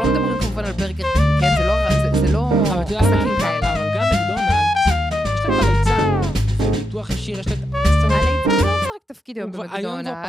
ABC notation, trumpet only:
X:1
M:4/4
L:1/8
Q:"Swing" 1/4=162
K:Cm
V:1 name="Trumpet"
c2 z3 c d f | e3 z4 z | B c d f e =e f g | a g f e d c B =A- |
=A2 z6 | z d2 c2 B d c |]